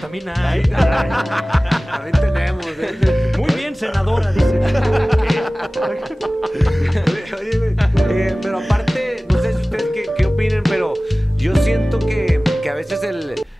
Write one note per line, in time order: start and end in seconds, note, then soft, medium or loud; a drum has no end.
0.00 0.75 A2 medium
0.00 0.76 G3 medium
0.00 0.77 D4 medium
0.00 0.78 A4 medium
0.00 0.17 C5 medium
0.00 0.79 C5 medium
0.20 closed hi-hat soft
0.35 1.12 B1 medium
0.35 closed hi-hat medium
0.64 kick medium
0.64 closed hi-hat soft
0.78 4.33 A2 medium
0.78 4.34 G3 medium
0.78 4.35 D4 medium
0.78 kick loud
0.78 closed hi-hat medium
0.82 4.36 B4 medium
0.82 4.37 C5 medium
0.82 2.12 E5 loud
1.26 closed hi-hat medium
1.53 kick medium
1.53 closed hi-hat soft
1.71 snare loud
1.71 closed hi-hat medium
2.14 2.53 C2 medium
2.14 2.57 D5 medium
2.14 kick loud
2.14 closed hi-hat medium
2.47 closed hi-hat soft
2.62 closed hi-hat medium
2.88 closed hi-hat soft
3.03 3.42 A1 medium
3.03 kick medium
3.03 closed hi-hat medium
3.07 3.32 C5 medium
3.33 closed hi-hat soft
3.49 snare loud
3.49 closed hi-hat medium
3.79 closed hi-hat soft
3.94 4.32 F#1 medium
3.94 closed hi-hat medium
4.23 closed hi-hat soft
4.36 5.01 G1 loud
4.36 7.91 G3 medium
4.36 7.92 D4 soft
4.36 7.93 F4 medium
4.36 kick medium
4.40 7.94 A#3 medium
4.40 7.93 G4 medium
4.40 4.81 C5 loud
4.40 7.95 C5 medium
4.40 closed hi-hat medium
4.85 5.29 A4 medium
4.85 closed hi-hat medium
5.12 kick medium
5.12 closed hi-hat medium
5.30 5.70 A#4 medium
5.30 snare loud
5.30 closed hi-hat medium
5.74 6.15 C5 medium
5.74 closed hi-hat medium
6.06 closed hi-hat soft
6.20 6.60 A4 medium
6.20 closed hi-hat medium
6.46 closed hi-hat soft
6.61 7.00 F1 medium
6.61 kick medium
6.65 7.33 A#4 medium
6.65 closed hi-hat medium
6.92 closed hi-hat soft
7.07 snare loud
7.07 closed hi-hat medium
7.37 closed hi-hat soft
7.52 8.29 A1 medium
7.52 closed hi-hat medium
7.81 kick medium
7.81 closed hi-hat medium
7.94 11.50 G3 medium
7.94 11.50 D4 medium
7.94 11.51 F4 medium
7.94 kick loud
7.98 11.52 A#3 medium
7.98 11.52 G4 soft
7.98 9.28 D5 loud
7.98 11.53 D5 medium
7.98 closed hi-hat medium
8.29 closed hi-hat soft
8.43 closed hi-hat medium
8.70 kick medium
8.70 closed hi-hat medium
8.88 snare loud
8.88 closed hi-hat medium
9.18 closed hi-hat soft
9.30 9.69 A#1 medium
9.30 kick medium
9.30 closed hi-hat medium
9.34 9.77 C5 medium
9.64 closed hi-hat soft
9.79 10.03 A#4 medium
9.79 closed hi-hat medium
10.04 10.21 D5 medium
10.04 closed hi-hat soft
10.19 10.58 G1 medium
10.19 kick medium
10.19 closed hi-hat medium
10.24 10.63 A#4 medium
10.50 closed hi-hat soft
10.65 11.08 A4 medium
10.65 snare loud
10.65 closed hi-hat medium
10.95 closed hi-hat soft
11.11 11.49 G#1 medium
11.11 closed hi-hat medium
11.39 closed hi-hat soft
11.52 12.18 A1 loud
11.52 13.43 A2 medium
11.52 13.43 G3 soft
11.52 13.43 C4 soft
11.52 kick medium
11.56 13.43 D4 medium
11.56 13.43 C5 medium
11.56 11.97 D5 loud
11.56 closed hi-hat medium
12.01 12.41 A4 medium
12.01 closed hi-hat medium
12.28 kick medium
12.28 closed hi-hat medium
12.46 12.86 C5 medium
12.46 snare loud
12.46 closed hi-hat medium
12.90 13.31 D5 medium
12.90 closed hi-hat medium
13.22 closed hi-hat soft
13.36 13.43 A4 medium
13.36 closed hi-hat medium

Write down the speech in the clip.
También hay. También tenemos. ¿eh? Muy bien, senadora, dice. Oye, oye, güey, eh, pero aparte, no sé si ustedes qué, qué opinen, pero yo siento que, que a veces el,